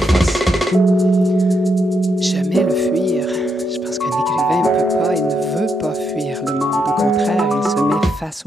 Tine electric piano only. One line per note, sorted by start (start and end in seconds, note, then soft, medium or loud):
0.71 2.51 F#3 medium
0.71 2.51 F#4 medium
0.71 2.52 G#4 medium
0.71 2.52 A4 medium
0.71 2.53 E5 medium
2.54 4.59 B3 medium
2.54 4.60 F#4 medium
2.54 4.60 A4 medium
2.54 4.61 C#5 medium
2.54 4.61 D5 medium
4.00 4.25 C#6 medium
4.12 4.36 A5 medium
4.26 4.37 B5 medium
4.38 4.51 F#5 medium
4.38 4.52 A5 medium
4.52 4.63 F#5 medium
4.63 6.68 A3 medium
4.63 6.68 F#4 medium
4.63 6.69 G#4 medium
4.63 6.69 C#5 medium
4.63 6.70 E5 medium
4.63 4.88 F#5 medium
6.47 6.60 E6 medium
6.61 6.72 C#6 medium
6.73 6.86 A5 medium
6.87 7.00 F#5 medium
6.97 8.00 G#3 medium
6.97 8.01 G#4 medium
6.97 8.01 B4 medium
6.97 8.02 D5 medium
6.97 8.02 F#5 medium
7.40 7.51 B5 medium
7.51 7.76 D6 medium
7.77 7.91 C#6 medium
7.92 8.16 B5 medium